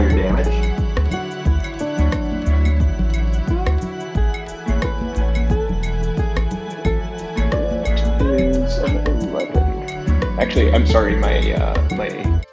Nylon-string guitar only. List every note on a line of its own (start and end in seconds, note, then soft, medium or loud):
0.00 0.12 B4 loud
0.13 0.21 A4 loud
0.46 1.09 G#4 loud
1.13 1.46 F#4 medium
1.47 1.81 E4 loud
1.81 3.11 D4 medium
3.50 4.17 F#4 medium
4.17 4.80 G#4 medium
4.85 5.51 B4 medium
5.51 6.19 A4 loud
6.19 6.85 G#4 loud
6.86 7.53 A4 loud
7.53 8.16 D5 loud
8.20 8.84 C#5 loud
8.88 9.51 D4 medium
9.49 9.55 G#4 medium
9.55 10.18 F#4 loud
10.22 10.89 B4 medium
10.90 11.24 A4 loud
11.24 11.91 G#4 loud
11.91 12.17 F#4 medium
12.19 12.24 F#4 medium
12.25 12.34 E4 medium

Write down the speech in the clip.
your damage. that is an 11. Actually, I'm sorry, my uh, my